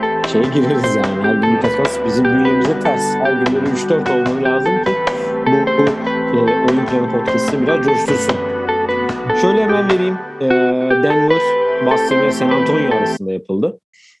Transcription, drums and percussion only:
0.03 cajon slap soft
0.24 cajon slap loud
0.43 cajon bass medium
0.84 cajon bass medium
1.04 cajon bass loud
1.44 cajon slap soft
1.64 cajon bass medium
1.85 cajon slap loud
2.04 cajon slap soft
2.44 cajon slap soft
2.65 cajon bass loud
3.05 cajon slap soft
3.46 cajon slap loud
3.66 cajon bass medium
4.06 cajon bass medium
4.19 cajon slap soft
4.26 cajon bass loud
4.32 cajon slap soft
4.39 cajon slap soft
4.66 cajon slap soft
4.86 cajon bass medium
5.07 cajon slap loud
5.27 cajon slap soft
5.67 cajon slap soft
5.87 cajon bass loud
6.27 cajon slap soft
6.47 cajon slap soft
6.68 cajon slap loud
6.88 cajon bass medium
7.28 cajon bass medium
7.48 cajon bass loud
7.88 cajon slap soft
8.08 cajon bass medium
8.29 cajon slap loud
8.49 cajon slap soft
8.89 cajon slap soft
9.09 cajon bass loud
9.49 cajon slap soft
9.90 cajon bass loud
9.90 cajon slap loud

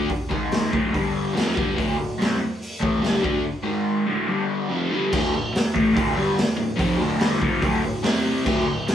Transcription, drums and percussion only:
0.09 kick loud
0.09 open hi-hat medium
0.31 kick loud
0.52 snare loud
0.52 open hi-hat medium
0.73 kick loud
0.94 kick loud
0.94 open hi-hat medium
1.37 snare loud
1.37 open hi-hat medium
1.57 kick loud
1.78 kick loud
1.78 open hi-hat medium
2.21 snare loud
2.21 open hi-hat medium
2.62 open hi-hat medium
2.83 kick loud
3.04 snare loud
3.04 open hi-hat medium
3.24 kick loud
5.12 kick loud
5.12 crash loud
5.55 snare loud
5.55 open hi-hat medium
5.76 kick medium
5.97 kick loud
5.97 open hi-hat medium
6.38 snare loud
6.38 open hi-hat medium
6.79 kick loud
6.79 open hi-hat medium
7.20 snare loud
7.20 open hi-hat medium
7.42 kick medium
7.62 kick loud
7.62 open hi-hat medium
8.04 snare loud
8.04 open hi-hat medium
8.46 kick loud
8.46 crash loud
8.88 snare loud
8.88 open hi-hat medium

